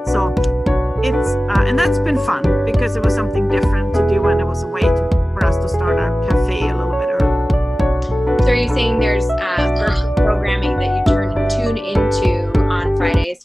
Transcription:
Already playing: D4 F#4 A4 B4 D5
0.07 B1 D4 F#4 B4
0.36 B1 B4, kick
0.66 B1 D4 F#4 C#5, kick
0.96 B1 A4
1.12 D4 F#4 B4
1.26 F#1 B4
1.55 G1 G2 D3 D4 G4 B4, kick
1.85 G1 D4 G4 B4
2.17 C#5
2.44 G1 D4 G4 B4, kick
2.74 G1 D5, kick
3.04 G1 D4 G4 B4, kick
3.33 G1 G4
3.50 D4 G4 B4
3.63 F#1 B4, kick
3.92 E1 B2 E4 G#4 B4
4.22 E1 E4 G#4 B4
4.81 E1 E4 G#4 B4, kick
5.11 E1, kick
5.41 E1 E4 G#4 C#5, kick
5.71 E1 G#4
5.87 E4 G#4 B4
6.00 A1 B4
6.30 B1 D4 F#4 B4, kick
6.60 B1 D4 F#4 A4
6.93 C#5
7.20 B1 D4 F#4 A4, kick
7.50 B1 D5, kick
7.79 B1 D4 F#4 C#5, kick
8.09 B1 A4
8.27 D4 F#4 B4
8.39 A1 B4, kick
8.68 B1 D4 F#4 A4 B4
8.98 B1 D4 F#4 B4
9.29 E5
9.57 B1 D4 F#4 D5
9.87 B1 D5, kick
10.17 B1 D4 F#4 B4, kick
10.46 B1 B4
10.63 D4 F#4 B4
10.76 F#1 F#5
11.06 G1 G2 D3 D4 G4 B4 E5, kick
11.35 G1 D4 G4 D5
11.66 D5
11.95 G1 D4 G4 A4 B4, kick
12.25 G1, kick
12.54 G1 D4 G4 A4, kick
12.83 G1 G4
13.00 D4 G4 B4
13.14 F#1 B4, kick

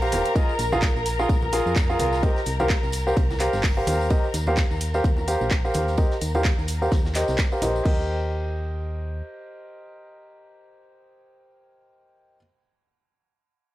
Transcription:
Already playing: A#1 A#4 A#5
0.02 G4 A#4 C5 F5, closed hi-hat, tambourine
0.12 D#1, open hi-hat, ride, tambourine, high conga
0.25 closed hi-hat, tambourine
0.36 F4 G#4 A#4 D#5, kick, ride, tambourine
0.49 tambourine
0.59 A#1, snare, open hi-hat, ride, tambourine
0.72 F4 G#4 A#4 F5, tambourine, high conga
0.82 kick, snare, clap, ride, tambourine
0.96 A#1, tambourine
1.06 open hi-hat, ride, tambourine
1.19 F4 G#4 A#4 F5, tambourine
1.29 A#1, kick, ride, tambourine
1.42 tambourine, high conga
1.53 F4 G#4 A#4 F5, open hi-hat, ride, tambourine
1.66 F2, tambourine
1.76 kick, snare, clap, ride, tambourine
1.90 F4 G#4 A#4 F5, tambourine
1.99 C2, open hi-hat, ride, tambourine, high conga
2.12 snare, tambourine
2.23 G4 A#4 C5 D#5, kick, ride, tambourine
2.36 snare, tambourine
2.46 C2, open hi-hat, ride, tambourine
2.60 G4 A#4 C5 F5, tambourine, high conga
2.70 kick, snare, clap, ride, tambourine
2.83 C2, tambourine
2.92 open hi-hat, ride, tambourine
3.07 G4 A#4 C5 F5, tambourine
3.17 C2, kick, ride, tambourine
3.30 snare, tambourine, high conga
3.40 G4 A#4 C5 F5, clap, open hi-hat, ride, tambourine
3.53 G1, snare, tambourine
3.63 kick, snare, clap, open hi-hat, tambourine
3.77 G4 A#4 C5 F5, tambourine
3.87 D#2, open hi-hat, ride, tambourine, high conga
4.01 tambourine
4.10 G4 A#4 C5 D#5, kick, ride, tambourine
4.24 tambourine
4.34 D#2, snare, open hi-hat, ride, tambourine
4.47 G4 A#4 C5 F5, tambourine, high conga
4.57 kick, snare, clap, ride, tambourine
4.71 D#2, tambourine
4.81 open hi-hat, ride, tambourine
4.94 G4 A#4 C5 F5, tambourine
5.04 D#2, kick, ride, tambourine
5.17 tambourine, high conga
5.28 G4 A#4 C5 F5, open hi-hat, ride, tambourine
5.41 A#1, tambourine
5.51 kick, snare, clap, ride, tambourine
5.65 G4 A#4 C5 F5, tambourine
5.74 D#2, open hi-hat, ride, tambourine, high conga
5.88 snare, tambourine
5.97 G4 A#4 C5 D#5, kick, ride, tambourine
6.11 snare, tambourine
6.21 D#2, open hi-hat, ride, tambourine
6.35 G4 A#4 C5 F5, tambourine, high conga
6.45 kick, snare, clap, ride, tambourine
6.58 D#2, tambourine
6.68 open hi-hat, ride, tambourine
6.82 G4 A#4 C5 F5, tambourine
6.91 D#2, kick, snare, ride, tambourine
7.05 snare, tambourine, high conga
7.15 G4 A#4 C5 D#5, snare, clap, open hi-hat, ride, tambourine
7.28 C2, snare, tambourine
7.38 kick, snare, clap, ride, tambourine
7.52 G4 A#4 C5 F5, tambourine
7.62 A#1 G4 A#4 C5 D#5, open hi-hat, ride, tambourine, high conga
7.76 tambourine
7.85 D#2 G4 A#4 C5 D#5, kick, crash

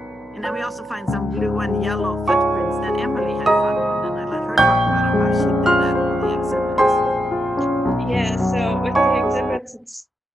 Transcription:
Already playing: D#3 B4 C#5 A5 F#6 B6 C#7
0.43 B4 C#5 A5 F#6
1.08 C#2
1.37 G#2
1.69 G#3
1.99 D#4
2.28 F4 C#5 G#5 C#6
2.58 C5
2.88 G#4
3.17 C5
3.46 G#4 D#5 A#5 D#6
3.76 C5
4.04 F4
4.32 D#4
4.58 A#1 G5 C#6 G6
4.87 F2
5.13 G#3
5.39 C#4
5.66 F4 F5 C6 F6
5.95 C5
6.23 G#4
6.52 C5
6.78 G#4 C5 G5 C6
7.06 C5
7.31 F4
7.57 C#4
7.85 B1
8.13 F#2
8.40 F#3
8.67 B3
8.95 D#4 C#5 G#5 C#6
9.23 G#4
9.52 F#4

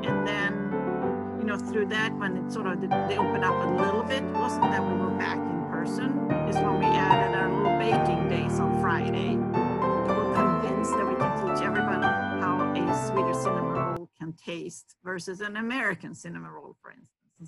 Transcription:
0.06 D2 D4 B4
0.39 F#3
0.71 A3 C4 A4
0.87 A3 F#4
1.02 G2 B3 G4
1.35 B3
1.67 G3
1.99 D3
2.30 B3
2.62 G3
2.91 G1 G2 G4 D5 G5
3.07 G3
3.19 A#3 D4 A#4 A#5
3.35 D3
3.48 G3 C5 C6
3.65 A#3 D4
3.78 F#2 D5 A5 D6
3.93 A3
4.07 A3 D4
4.22 F#3
4.34 A3 A4 A5
4.51 A3 D4
4.62 G1 G2 A#4 G5 A#5
4.77 G3
4.90 A#3 D4
5.05 D3
5.18 G3
5.32 A#3 D4
5.60 D3
5.74 A#3 D4
5.87 G3
6.02 D3
6.16 A#3 D4
6.30 D#1 D#2 D#4 A#4 D#5
6.44 G3
6.55 A#3 D4 G4 G5
6.71 A#2
6.82 G3 A4 A5
6.98 A#3 D4
7.10 D2 A#4 F5 A#5
7.26 F3
7.39 A#3 D4
7.53 D3
7.65 F3 F4 F5
7.79 A#3 D4
7.91 D#1 D#2 G4 D#5 G5
8.05 G3
8.19 A#3 G4
8.32 A#2
8.45 G3
8.59 A#3 G4
8.87 A#2
9.00 A#3 G4
9.15 G3
9.28 A#2
9.42 A#3 G4
9.54 E1 E2 A4 A5
9.69 G3
9.82 C4 G4 C5 C6
9.96 E3
10.09 G3 D5 D6
10.23 C4 G4
10.36 E2 E5 C6 E6
10.51 A3
10.65 C4 G4
10.79 E3
10.92 A3 C5 C6
11.07 C4 G4
11.20 D2 D5 A5 D6
11.34 A3
11.47 D4 F#4 E5 E6
11.62 A2
11.75 A3 F#5 F#6
11.90 D4 F#4
12.02 G2 G5 D6 G6
12.18 B3
12.31 D4 G4
12.46 D3
12.59 B3 D5 D6
12.75 D4 G4
12.87 C2 A4 E5 A5
13.03 A3
13.17 C4 E4 C5 C6
13.32 C3
13.45 A3 D5 D6
13.61 C4 E4
13.75 C#2 E5 C#6 E6
13.91 G3

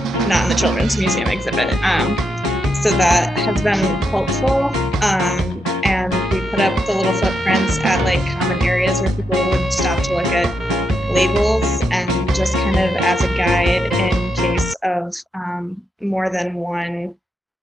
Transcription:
Already playing: C#2 C#4
0.04 snare
0.14 F3 A#3 C#4 F4 A#4
0.19 snare
0.34 C2 C3, kick, snare
0.50 snare
0.60 F3 A#3 C#4 F4 A#4
0.65 snare
0.80 C#2 C#3, kick, crash
1.06 C2 C3 F3 G#3 C#4 F4 G#4, closed hi-hat
1.25 A#1 A#2 C5, kick, cross-stick, closed hi-hat
1.52 F3 G#3 C#4 F4 G#4, closed hi-hat
1.57 A#4
1.71 G#1 G#2 G#4, kick, closed hi-hat
1.98 F3 G#3 C#4 F4 G#4, closed hi-hat
2.04 G#4
2.18 A#1 A#2 F4, kick, cross-stick, closed hi-hat
2.43 C2 C3 F3 G#3 C#4 F4 G#4, closed hi-hat
2.49 F#4
2.64 C#2 C#3 G#4, kick, closed hi-hat
2.90 C2 C3 F3 G#3 C#4 F4 G#4, closed hi-hat
3.10 A#1 A#2 D#4, kick, cross-stick, closed hi-hat
3.36 F3 G#3 C#4 F4 G#4, closed hi-hat
3.41 F4
3.55 G#1 G#2 D#4, kick, closed hi-hat
3.82 F3 G#3 C#4 F4 G#4, closed hi-hat
3.87 F4
4.02 F1 F2 C#4, kick, cross-stick, closed hi-hat
4.27 G#1 G#2 F3 G#3 C#4 F4 G#4, closed hi-hat
4.33 D#4
4.47 A#1 A#2 F4, kick, closed hi-hat
4.74 C2 C3 F3 A#3 C#4 F4 A#4, closed hi-hat
4.93 C#2 C#3, kick, cross-stick, closed hi-hat
5.19 F3 A#3 C#4 F4 A#4, closed hi-hat
5.39 F2 F3, kick, closed hi-hat
5.65 F3 A#3 C#4 F4 A#4, cross-stick, closed hi-hat
5.85 C2 C3, kick, cross-stick, closed hi-hat
6.10 G#1 G#2 F3 A#3 C#4 F4 G#4 A#4, closed hi-hat
6.31 A#1 A#2 A#4, kick, closed hi-hat
6.56 G#1 G#2 F3 A#3 C#4 F4 A#4 C5, closed hi-hat
6.77 A#1 A#2 C#5, kick, cross-stick, closed hi-hat
6.91 cross-stick
7.03 F3 A#3 C#4 F4 A#4, closed hi-hat
7.22 F2 F3, kick, snare
7.48 F3 A#3 C#4 F4 A#4
7.53 snare
7.69 D#2 D#3, kick, mid tom
7.84 snare
7.94 C2 C3 F3 A#3 C#4 F4 F#4 A#4
7.99 floor tom
8.14 C#2 C#3 F4, kick, splash
8.40 C2 C3 F3 G#3 C#4 F4 G#4, closed hi-hat
8.61 A#1 A#2 C#5, kick, cross-stick, closed hi-hat
8.86 F3 G#3 C#4 F4 G#4, closed hi-hat
9.06 G#1 G#2, kick, closed hi-hat
9.32 F3 G#3 C#4 F4 G#4, closed hi-hat
9.36 C#5
9.52 C2 C3, kick, cross-stick, closed hi-hat
9.78 C2 C3 F3 G#3 C#4 F4 G#4 C5, open hi-hat
9.98 C#2 C#3 C#5, kick, closed hi-hat
10.23 C2 C3 F3 G#3 C#4 F4 G#4 A4, closed hi-hat
10.28 A#4
10.44 A#1 A#2, kick, cross-stick, closed hi-hat
10.60 A#4
10.69 F3 G#3 C#4 F4 G#4, closed hi-hat
10.90 G#1 G#2 C#5, kick, closed hi-hat
11.15 F3 G#3 C#4 F4 G#4, closed hi-hat
11.36 C#2 C#3, kick, cross-stick, closed hi-hat
11.62 F3 G#3 C#4 F4 G#4, closed hi-hat
11.82 A#1 A#2, kick, closed hi-hat
12.08 C2 C3 F3 A#3 C#4 F4 A#4, closed hi-hat
12.28 C#2 C#3 C5, kick, cross-stick, closed hi-hat
12.42 cross-stick
12.54 F3 A#3 C#4 F4 A#4 C#5, closed hi-hat
12.73 F2 F3 C5, kick, closed hi-hat
12.99 F3 A#3 C#4 F4 A#4, closed hi-hat
13.20 C2 C3, kick, cross-stick, closed hi-hat
13.45 G#1 G#2 F3 A#3 C#4 F4 A#4 C5, closed hi-hat
13.64 A#1 A#2 A#4, kick, closed hi-hat
13.90 G#1 G#2 F3 A#3 C#4 F4 A#4 C5, closed hi-hat
14.10 A#1 A#2 C#5, kick, cross-stick, closed hi-hat
14.37 F3 A#3 C#4 F4 A#4 C5, closed hi-hat
14.56 F2 F3 A#4, kick, closed hi-hat

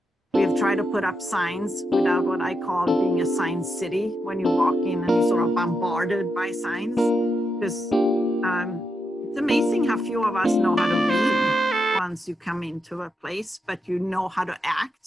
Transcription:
0.34 C4 D4 F4 A4
1.92 C4 D4 F4 G4
2.87 C4 D4 F4 A4
4.45 C4 D4 F4 A4
5.08 A#3 D4 F4 A#4
6.97 A#3 D4 F4 A#4
7.92 A#3 D4 F4 G4
9.50 A#3 D4 F4 A#4
10.44 A3 C4 D4 F4
10.78 D5
10.92 A3 C4 D4 F4
11.09 C5
11.72 A4

